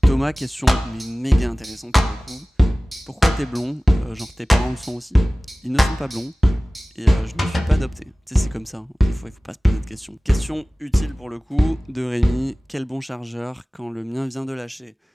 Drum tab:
TB |--x---x---x---x-|--x---x---x---x-|--x---x---x-----|----------------|
CP |----x-------x---|----x-------x---|----x-----------|----------------|
SD |----------------|----------------|------------o---|----------------|
T2 |----------------|----------------|--------------o-|----------------|
FT |----------------|----------------|---------------o|----------------|
BD |o---o---o---o---|o---o---o---o---|o---o---o---o---|o---o---o---o---|

TB |----------------|
CP |----------------|
SD |----------------|
T2 |----------------|
FT |----------------|
BD |o---o---o---o---|